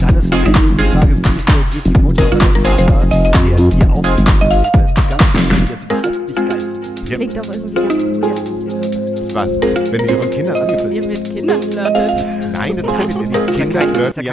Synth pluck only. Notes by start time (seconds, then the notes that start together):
0.32 F4
0.46 D#4
2.18 A#4
2.32 F4
2.55 A#4
2.65 C5
2.78 C5
3.11 D#5
3.25 D#5
4.41 D#5
4.51 F5
4.64 F5
5.90 A#4
6.04 F4
6.37 F4
6.50 F4
7.76 F4
7.90 D#4
9.62 A#4
9.76 F4
9.99 A#4
10.08 C5
10.22 C5
10.55 D#5
10.69 D#5
11.85 D#5
11.95 F5
12.09 F5
13.34 A#4
13.48 F4
13.81 F4
13.95 F4